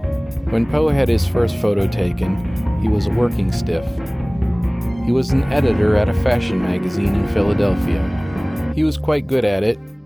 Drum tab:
CC |----------------|----------------|----------------|x-x-x-x-x-x-x-x-|
HH |o-o-o-o-o-o-o-o-|o-o-o-o-o-o-o-o-|o-o-o-o-o-o-----|----------------|
SD |----o-------o---|----o-------o---|----o-----------|----o-------o---|
BD |o--o--o-o-o-----|o--o--o-o-o-----|o--o--o-o-o-----|o-----o-o-------|

CC |x-x-x-x-x-x-x-x-|
HH |----------------|
SD |----o--o----o---|
BD |o-----o-o-------|